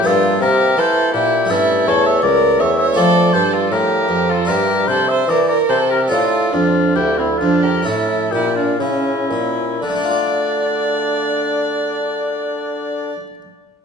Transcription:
<<
  \new Staff \with { instrumentName = "Oboe" } { \time 4/4 \key d \minor \tempo 4 = 72 a'8 bes'8 c''8 g'8 a'8 cis''16 e''16 d''8 e''16 e''16 | d''8 c''16 a'16 bes'8. a'16 bes'8 c''16 e''16 d''16 d''16 c''16 bes'16 | a'8 f'8 g'16 e'16 f'16 bes'16 a'8 g'16 f'16 e'4 | d'1 | }
  \new Staff \with { instrumentName = "Violin" } { \time 4/4 \key d \minor f'8 g'8 a'8 e'8 e'8 a'16 cis''16 bes'8 cis''16 cis''16 | a'8 a'16 f'16 g'8. f'16 g'8 a'16 c''16 bes'16 bes'16 a'16 g'16 | f'8 d'8 e'16 c'16 d'16 g'16 e'8 e'16 d'16 cis'4 | d''1 | }
  \new Staff \with { instrumentName = "Harpsichord" } { \time 4/4 \key d \minor <bes e'>2 <a cis' e'>2 | <a d' f'>2 <d' e'>2 | <d' f'>2 <cis' e'>2 | <d a d' f' d''>1 | }
  \new Staff \with { instrumentName = "Harpsichord" } { \clef bass \time 4/4 \key d \minor g,8 c8 e8 bes,8 g,8 e,8 cis,8 e,8 | f,8 g,8 a,8 f,8 g,8 c8 e8 c8 | a,8 f,8 d,8 f,8 a,8 bes,8 cis8 bes,8 | r1 | }
  \new Staff \with { instrumentName = "Bassoon" } { \clef bass \time 4/4 \key d \minor g,8 c8 e8 bes,8 g,8 e,8 cis,8 e,8 | f,8 g,8 a,8 f,8 g,8 c8 e8 c8 | a,8 f,8 d,8 f,8 a,8 bes,8 cis8 bes,8 | d1 | }
>>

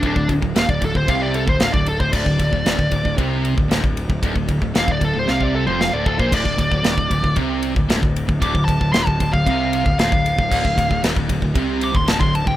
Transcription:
<<
  \new Staff \with { instrumentName = "Lead electric guitar" } { \time 4/4 \key d \minor \tempo 4 = 114 d'8 r8 f''16 d''16 a'16 c''16 f''16 d''16 a'16 c''16 f''16 d''16 a'16 c''16 | d''2 r2 | r4 f''16 d''16 a'16 c''16 f''16 d''16 a'16 c''16 f''16 d''16 a'16 c''16 | d''2 r2 |
d'''8 a''8 c'''16 a''8 f''4~ f''16 f''4~ | f''4 r4. d'''16 c'''16 a''16 c'''16 a''16 g''16 | }
  \new Staff \with { instrumentName = "Distorted electric guitar" } { \clef bass \time 4/4 \key d \minor d,16 d,16 d,16 d,16 ees,16 d,16 d,16 d,16 c8. d,16 d,16 d,8 d,16 | d,16 d,16 d,16 d,16 ees,16 d,16 d,16 d,16 c8. d,16 d,16 d,8 d,16 | d,16 d,16 d,16 d,16 ees,16 d,16 d,16 d,16 c8. f,8 d,8 bes,16 | d,16 d,16 d,16 d,16 ees,16 d,16 d,16 d,16 c8. d,16 d,16 d,8 d,16 |
d,16 d,16 d,16 d,16 ees,16 d,16 d,16 d,16 c8. d,16 d,16 d,8 d,16 | d,16 d,16 d,16 d,16 ees,16 d,16 d,16 d,16 c8. d,16 d,16 d,8 d,16 | }
  \new Staff \with { instrumentName = "Distorted electric guitar" } { \clef bass \time 4/4 \key d \minor d,16 d,16 d,16 d,16 ees,16 d,16 d,16 d,16 c8. d,16 d,16 d,8 d,16 | d,16 d,16 d,16 d,16 ees,16 d,16 d,16 d,16 c8. d,16 d,16 d,8 d,16 | d,16 d,16 d,16 d,16 ees,16 d,16 d,16 d,16 c8. f,8 d,8 bes,16 | d,16 d,16 d,16 d,16 ees,16 d,16 d,16 d,16 c8. d,16 d,16 d,8 d,16 |
d,16 d,16 d,16 d,16 ees,16 d,16 d,16 d,16 c8. d,16 d,16 d,8 d,16 | d,16 d,16 d,16 d,16 ees,16 d,16 d,16 d,16 c8. d,16 d,16 d,8 d,16 | }
  \new Staff \with { instrumentName = "Picked electric bass" } { \clef bass \time 4/4 \key d \minor d,,16 d,,16 d,,16 d,,16 ees,,16 d,,16 d,,16 d,,16 c,8. d,,16 d,,16 d,,8 d,,16 | d,,16 d,,16 d,,16 d,,16 ees,,16 d,,16 d,,16 d,,16 c,8. d,,16 d,,16 d,,8 d,,16 | d,,16 d,,16 d,,16 d,,16 ees,,16 d,,16 d,,16 d,,16 c,8. f,,8 d,,8 bes,,16 | d,,16 d,,16 d,,16 d,,16 ees,,16 d,,16 d,,16 d,,16 c,8. d,,16 d,,16 d,,8 d,,16 |
d,,16 d,,16 d,,16 d,,16 ees,,16 d,,16 d,,16 d,,16 c,8. d,,16 d,,16 d,,8 d,,16 | d,,16 d,,16 d,,16 d,,16 ees,,16 d,,16 d,,16 d,,16 c,8. d,,16 d,,16 d,,8 d,,16 | }
  \new DrumStaff \with { instrumentName = "Drums" } \drummode { \time 4/4 <bd cymr>16 bd16 <bd cymr>16 bd16 <cymr sn>16 bd16 <bd cymr>16 bd16 <bd cymr>8 cymr16 bd16 <cymr sn>16 bd16 cymr16 bd16 | <cymc bd>16 bd16 <bd cymr>16 bd16 <cymr sn>16 bd16 <bd cymr>16 bd16 <bd cymr>8 cymr16 bd16 <cymr sn>16 bd16 cymr16 bd16 | <bd cymr>16 bd16 <bd cymr>16 bd16 <cymr sn>16 bd16 <bd cymr>8 sn16 bd8 toml16 sn8 bd16 bd16 | <cymc bd cymr>16 bd16 <bd cymr>16 bd16 <cymr sn>16 bd16 <bd cymr>16 bd16 <bd cymr>8 cymr16 bd16 <cymr sn>16 bd16 cymr16 bd16 |
<bd cymr>16 bd16 <bd cymr>16 bd16 <cymr sn>16 bd16 <bd cymr>16 bd16 <bd cymr>8 cymr16 bd16 <cymr sn>16 bd16 cymr16 bd16 | <cymc bd>16 bd16 <bd cymr>16 bd16 <cymr sn>16 bd16 <bd cymr>16 bd16 <bd cymr>8 cymr16 bd16 <cymr sn>16 bd16 cymr16 bd16 | }
>>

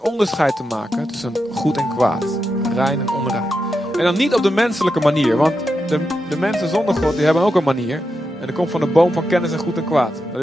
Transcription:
<<
  \new Staff \with { instrumentName = "Synth pluck" } { \time 4/4 \key g \minor \tempo 4 = 139 bes'8 g''8 a''4 bes4 bes'8 g''8 | a''8 g''8 g'4 bes4 bes''8 g''8 | c'''8 d''8 f'4 c'4 c'''8 d''8 | ees'8 d''8 c''4 c'4 ees''8 d''8 |
<bes g' a'>1~ | <bes g' a'>1 | }
  \new Staff \with { instrumentName = "Ambient pad" } { \time 4/4 \key g \minor <g bes bes'>1~ | <g bes bes'>1 | <c' c''>1~ | <c' c''>1 |
<g bes a'>1~ | <g bes a'>1 | }
  \new DrumStaff \with { instrumentName = "Drums" } \drummode { \time 4/4 hh8 hh8 hh8 hh8 hh8 hh8 hh8 hh8 | hh8 hh8 hh8 hh8 hh8 hh8 hh8 hh8 | hh8 hh8 hh8 hh8 hh8 hh8 hh8 hh8 | hh8 hh8 hh8 hh8 hh8 hh8 hh8 hh8 |
<cymc bd>4 r4 r4 r4 | r4 r4 r4 r4 | }
>>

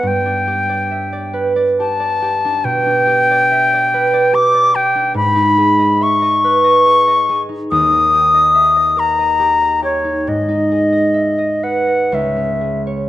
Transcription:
<<
  \new Staff \with { instrumentName = "Flute" } { \time 3/4 \key g \major \tempo 4 = 70 g''4. r8 a''4 | g''2 d'''8 g''8 | \key gis \minor b''4 cis'''2 | dis'''4. ais''4 cis''8 |
dis''4. fis''8 e''8 r8 | }
  \new Staff \with { instrumentName = "Harp" } { \time 3/4 \key g \major <g, b g' b'>16 d'16 g'16 d''16 e''16 d''16 b'16 d''16 g'16 d''16 g'16 d'16 | b,16 d'16 g'16 d''16 e''16 d''16 b'16 d''16 g'16 d''16 g'16 d'16 | \key gis \minor gis,16 dis'16 gis'16 dis''16 e''16 dis''16 b'16 dis''16 gis'16 dis''16 gis'16 dis'16 | dis,16 dis'16 g'16 dis''16 e''16 dis''16 ais'16 dis''16 g'16 dis''16 g'16 dis'16 |
gis,16 dis'16 gis'16 dis''16 e''16 dis''16 b'16 dis''16 cis,16 cis'16 gis'16 cis''16 | }
>>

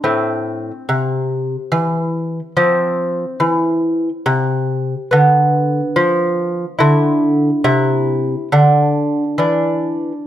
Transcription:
<<
  \new Staff \with { instrumentName = "Lute" } { \time 3/4 \key a \minor \tempo 4 = 70 c'2. | \key f \lydian c'2. | b2 e'4 | e'4 d'4 d'4 | }
  \new Staff \with { instrumentName = "Lute" } { \clef bass \time 3/4 \key a \minor a,4 c4 e4 | \key f \lydian f4 e4 c4 | d4 f4 d4 | c4 d4 e4 | }
>>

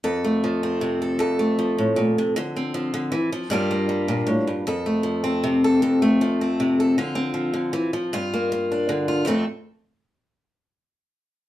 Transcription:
\new Staff \with { instrumentName = "Steel-string acoustic guitar" } { \clef bass \time 12/8 \key f \major \tempo 4. = 104 << { a'8 a4 c'4 a'8 a'8 a2~ a8 | r8 c'2~ c'8 <g bes d' f'>8 bes2~ bes8 | a'8 a4 c'4 a'8 a'8 a4 c'4 a'8 | f'8 c'2~ c'8 f'8 bes4 d'4 f'8 |
<f a c' a'>8 r1 r4. | } \\ { f,4 f4 c4 f,4 f8 a,8 bes,8 c8 | d4 f8 d8 e8 f8 g,4 g8 bes,8 a,8 g,8 | f,4 f4 c4 f,4 f4 c4 | d4 f8 d8 e8 f8 g,2 d4 |
f,8 r1 r4. | } >> }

